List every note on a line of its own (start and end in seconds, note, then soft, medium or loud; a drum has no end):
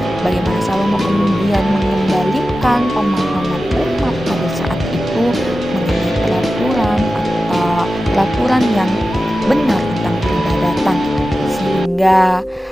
0.00 0.13 A1 loud
0.00 0.45 A2 medium
0.00 1.52 A2 medium
0.00 0.46 E3 medium
0.00 0.73 E3 medium
0.00 1.53 E3 loud
0.00 0.21 A3 medium
0.00 0.46 A3 medium
0.00 1.53 A3 loud
0.00 0.19 C#4 medium
0.00 0.20 C#4 medium
0.00 0.16 E4 medium
0.00 1.00 G#4 medium
0.00 0.48 G#5 medium
0.17 0.40 A1 medium
0.17 0.73 E3 medium
0.17 0.70 A3 medium
0.17 0.47 C#4 medium
0.17 0.49 E4 medium
0.17 ride medium
0.21 0.47 A3 medium
0.32 kick medium
0.46 0.67 A1 loud
0.46 1.00 A2 medium
0.46 0.99 E3 medium
0.46 0.74 A3 loud
0.46 0.72 C#4 loud
0.46 1.03 B5 loud
0.46 kick loud
0.46 ride loud
0.50 0.71 E4 loud
0.71 0.94 D2 medium
0.71 1.00 E3 medium
0.71 1.00 A3 medium
0.71 1.01 C#4 medium
0.71 1.02 E4 medium
0.71 ride medium
0.75 1.00 A3 medium
0.99 1.21 E2 medium
0.99 1.52 A2 medium
0.99 1.53 E3 medium
0.99 1.29 A3 medium
0.99 1.27 C#4 medium
0.99 1.55 G#4 medium
0.99 1.42 C#6 loud
0.99 snare loud
0.99 ride loud
0.99 tambourine loud
1.03 1.26 E4 medium
1.27 1.48 A1 medium
1.27 1.52 A3 medium
1.27 1.53 C#4 medium
1.27 1.53 E4 medium
1.27 ride medium
1.53 1.75 D2 medium
1.53 2.07 D3 medium
1.53 2.90 F#3 medium
1.53 1.84 A3 loud
1.53 1.83 D4 loud
1.53 1.80 F#4 loud
1.53 2.04 A5 loud
1.53 kick loud
1.53 ride loud
1.81 2.02 D2 medium
1.81 2.08 A3 medium
1.81 2.10 D4 medium
1.81 2.11 F#4 medium
1.81 kick medium
1.81 ride medium
1.96 snare soft
2.08 2.29 D2 loud
2.08 2.61 D3 medium
2.08 2.38 A3 medium
2.08 2.37 D4 medium
2.08 2.34 F#4 medium
2.08 2.63 A5 loud
2.08 snare loud
2.08 ride loud
2.08 tambourine loud
2.35 2.56 D2 medium
2.35 2.63 A3 medium
2.35 2.64 D4 medium
2.35 2.65 F#4 medium
2.35 ride medium
2.49 kick medium
2.61 2.83 D2 loud
2.61 3.15 D3 loud
2.61 2.92 A3 medium
2.61 2.91 D4 loud
2.61 3.15 C#6 loud
2.61 kick loud
2.61 ride loud
2.66 2.89 F#4 loud
2.89 3.10 D2 medium
2.89 3.17 D4 medium
2.89 3.19 F#4 medium
2.89 ride medium
2.93 3.16 A3 medium
3.15 3.37 F#2 medium
3.15 3.69 D3 medium
3.15 3.47 A3 medium
3.15 3.45 D4 medium
3.15 3.26 C#6 loud
3.15 snare loud
3.15 ride loud
3.15 tambourine loud
3.20 3.43 F#4 medium
3.26 3.57 D6 loud
3.43 3.64 D2 medium
3.43 3.71 A3 medium
3.43 3.71 D4 medium
3.43 3.70 F#4 medium
3.43 ride medium
3.48 3.72 A3 medium
3.70 3.92 E1 loud
3.70 4.24 E2 medium
3.70 5.87 E2 medium
3.70 3.99 B2 medium
3.70 5.87 B2 loud
3.70 4.23 E3 loud
3.70 4.00 B3 loud
3.70 3.98 D4 loud
3.70 3.96 G#4 loud
3.70 4.05 E5 loud
3.70 kick loud
3.70 ride loud
3.98 4.19 E1 medium
3.98 4.26 B2 medium
3.98 4.27 E3 medium
3.98 4.26 D4 medium
3.98 4.27 G#4 medium
3.98 kick medium
3.98 ride medium
4.02 4.25 B3 medium
4.13 snare soft
4.25 4.45 E1 medium
4.25 4.80 E2 medium
4.25 4.55 B2 medium
4.25 4.79 E3 medium
4.25 4.55 B3 medium
4.25 4.53 D4 medium
4.25 4.85 E5 medium
4.25 snare loud
4.25 ride loud
4.25 tambourine loud
4.29 4.51 G#4 medium
4.52 4.73 E1 medium
4.52 5.10 B2 medium
4.52 5.08 E3 medium
4.52 4.80 B3 medium
4.52 4.81 D4 medium
4.52 4.82 G#4 medium
4.52 ride medium
4.67 kick medium
4.80 5.01 E1 loud
4.80 5.32 E3 loud
4.80 5.09 B3 loud
4.80 5.08 D4 loud
4.80 5.06 G#4 loud
4.80 5.36 D5 medium
4.80 kick medium
4.80 ride loud
5.07 5.27 A1 medium
5.07 5.36 E3 medium
5.07 5.34 B3 medium
5.07 5.35 D4 medium
5.07 5.36 G#4 medium
5.07 ride medium
5.12 5.34 B2 medium
5.33 5.55 B1 medium
5.33 5.87 E2 medium
5.33 5.87 B2 medium
5.33 5.87 E3 medium
5.33 5.63 B3 medium
5.33 5.61 D4 medium
5.33 snare loud
5.33 ride loud
5.33 tambourine loud
5.38 5.59 G#4 medium
5.60 5.88 B3 medium
5.60 5.87 D4 medium
5.60 5.86 G#4 medium
5.60 ride medium
5.87 6.09 A1 loud
5.87 6.97 A2 loud
5.87 6.98 E3 loud
5.87 6.19 A3 loud
5.87 6.17 C#4 loud
5.87 6.16 E4 loud
5.87 6.38 E5 medium
5.87 kick loud
5.87 crash loud
5.92 6.15 A4 loud
6.15 6.36 A1 medium
6.15 6.44 E3 medium
6.15 6.44 C#4 medium
6.15 6.45 E4 medium
6.15 6.45 A4 medium
6.15 kick medium
6.15 ride medium
6.19 6.42 A3 medium
6.30 snare soft
6.42 6.63 A1 medium
6.42 7.50 A2 medium
6.42 6.72 E3 medium
6.42 6.73 A3 medium
6.42 6.72 C#4 medium
6.42 6.71 E5 medium
6.42 snare loud
6.42 ride loud
6.42 tambourine loud
6.46 6.72 E4 medium
6.46 6.70 A4 loud
6.69 6.90 A1 medium
6.69 7.26 E3 medium
6.69 6.99 C#4 medium
6.69 6.99 E4 medium
6.69 7.00 A4 medium
6.69 6.99 F#5 medium
6.69 ride medium
6.74 6.98 A3 medium
6.84 kick medium
6.97 7.18 A1 medium
6.97 7.51 A2 loud
6.97 7.52 E3 medium
6.97 7.28 A3 loud
6.97 7.27 C#4 loud
6.97 7.25 E4 loud
6.97 7.25 A4 loud
6.97 7.53 G#5 loud
6.97 kick medium
6.97 ride loud
7.24 7.45 A1 medium
7.24 7.51 E3 medium
7.24 7.51 A3 medium
7.24 7.52 C#4 medium
7.24 7.53 E4 medium
7.24 7.55 A4 medium
7.24 ride medium
7.50 7.71 D2 loud
7.50 8.05 A2 medium
7.50 8.07 E3 medium
7.50 7.82 A3 medium
7.50 7.80 C#4 medium
7.50 7.79 E4 medium
7.50 7.92 A5 loud
7.50 snare loud
7.50 ride loud
7.50 tambourine loud
7.55 7.79 A4 medium
7.78 7.99 A1 medium
7.78 8.07 A3 medium
7.78 8.08 C#4 medium
7.78 8.07 E4 medium
7.78 8.09 A4 medium
7.78 ride medium
8.05 8.27 A1 loud
8.05 8.60 A2 medium
8.05 8.60 E3 loud
8.05 8.37 A3 loud
8.05 8.36 C#4 loud
8.05 8.34 E4 loud
8.05 8.56 G#5 loud
8.05 kick loud
8.05 ride loud
8.09 8.34 A4 loud
8.33 8.54 A1 medium
8.33 8.60 E3 medium
8.33 8.62 A3 medium
8.33 8.61 C#4 medium
8.33 8.61 E4 medium
8.33 8.62 A4 medium
8.33 kick medium
8.33 ride medium
8.38 8.59 A3 medium
8.48 snare soft
8.60 8.81 A1 loud
8.60 9.14 A2 medium
8.60 8.89 E3 loud
8.60 8.90 A3 medium
8.60 8.89 C#4 medium
8.60 8.87 E4 medium
8.60 8.87 A4 medium
8.60 8.89 G#5 loud
8.60 snare loud
8.60 ride loud
8.60 tambourine loud
8.86 9.08 A1 loud
8.86 9.43 E3 medium
8.86 9.40 A3 medium
8.86 9.14 C#4 medium
8.86 9.14 E4 medium
8.86 9.15 A4 medium
8.86 9.14 A5 loud
8.86 ride medium
8.90 9.13 A3 medium
9.01 kick medium
9.13 9.35 A1 medium
9.13 9.68 A2 medium
9.13 9.68 E3 loud
9.13 9.42 A3 loud
9.13 9.41 C#4 loud
9.13 9.40 E4 loud
9.13 9.38 A4 loud
9.13 9.69 B5 loud
9.13 kick loud
9.13 ride loud
9.40 9.62 D2 medium
9.40 9.66 A3 medium
9.40 9.68 C#4 medium
9.40 9.69 E4 medium
9.40 9.69 A4 medium
9.40 ride loud
9.44 9.69 E3 medium
9.67 9.89 E2 medium
9.67 10.21 A2 medium
9.67 10.22 E3 medium
9.67 9.98 A3 medium
9.67 9.96 C#4 medium
9.67 9.95 E4 medium
9.67 9.94 A4 medium
9.67 10.21 G#5 loud
9.67 snare loud
9.67 ride loud
9.67 tambourine loud
9.72 10.22 A3 medium
9.95 10.16 A1 medium
9.95 10.21 A3 medium
9.95 10.22 C#4 medium
9.95 10.22 E4 medium
9.95 10.21 A4 medium
9.95 ride medium
10.21 10.44 D2 loud
10.21 10.76 D3 loud
10.21 11.59 F#3 medium
10.21 10.75 A3 loud
10.21 10.52 D4 loud
10.21 10.50 F#4 loud
10.21 10.48 A4 loud
10.21 10.78 B5 loud
10.21 kick loud
10.21 ride loud
10.49 10.70 D2 medium
10.49 11.29 A3 medium
10.49 10.77 A3 medium
10.49 10.77 D4 medium
10.49 10.77 F#4 medium
10.49 10.79 A4 medium
10.49 kick medium
10.49 ride medium
10.63 snare soft
10.76 10.98 D2 medium
10.76 11.31 D3 medium
10.76 11.31 A3 medium
10.76 11.07 D4 medium
10.76 11.05 F#4 medium
10.76 11.02 A4 medium
10.76 11.32 A5 loud
10.76 snare loud
10.76 ride loud
10.76 tambourine loud
11.03 11.25 D2 loud
11.03 11.59 A3 medium
11.03 11.56 D4 medium
11.03 11.32 F#4 medium
11.03 11.33 A4 medium
11.03 ride medium
11.08 11.32 D4 medium
11.18 kick medium
11.31 11.52 D2 loud
11.31 11.86 D3 loud
11.31 11.85 A3 loud
11.31 11.61 D4 loud
11.31 11.59 F#4 loud
11.31 11.86 G#5 loud
11.31 kick loud
11.31 ride loud
11.35 11.58 A4 loud
11.58 11.79 D2 medium
11.58 11.84 A3 medium
11.58 11.85 D4 medium
11.58 11.86 F#4 medium
11.58 11.86 A4 medium
11.58 ride medium
11.62 11.86 D4 medium